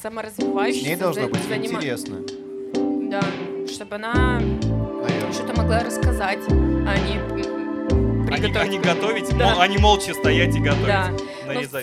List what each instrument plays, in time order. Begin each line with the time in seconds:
0.38 fm electric piano B3 C4 D4 G4, closed hi-hat
0.87 closed hi-hat
1.34 snare, closed hi-hat
1.81 closed hi-hat
2.06 closed hi-hat
2.28 closed hi-hat
2.74 fm electric piano B3 C4 D4 G4, closed hi-hat
3.22 snare, closed hi-hat
3.68 closed hi-hat
4.13 fretless electric bass C2, fm electric piano A3 D4 E4 G4, string machine E4 C5 D5 A5, kick, closed hi-hat
4.40 snare
4.62 fretless electric bass A1, closed hi-hat
5.09 snare, closed hi-hat
5.56 fretless electric bass E2, closed hi-hat
5.80 closed hi-hat
6.03 string machine E5, kick, closed hi-hat
6.47 fretless electric bass C2, fm electric piano A3 D4 E4 G4, kick, closed hi-hat
6.96 snare, closed hi-hat
7.21 fretless electric bass A1
7.43 closed hi-hat
7.88 fretless electric bass A1, fm electric piano B3 C4 D4 G4, string machine G4 D5 B5, kick, closed hi-hat
8.37 fretless electric bass G1, closed hi-hat
8.84 snare, closed hi-hat
9.30 fretless electric bass C2, closed hi-hat
9.55 closed hi-hat
9.77 kick, closed hi-hat
10.24 fretless electric bass A1, fm electric piano B3 C4 D4 G4, closed hi-hat
10.71 snare, closed hi-hat
10.96 fretless electric bass G1
11.18 string machine E4 D5 A5, closed hi-hat